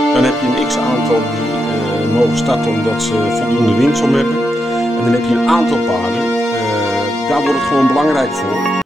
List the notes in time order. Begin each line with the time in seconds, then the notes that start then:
Already playing: D4 A4 D5 F5
0.26 D#3 C5
0.57 A#3
1.31 F4
2.67 A#4
3.87 C5
5.01 A#4
5.34 F5
7.46 F#3 C#5 A#5
7.96 C#4 G#4
8.66 C#5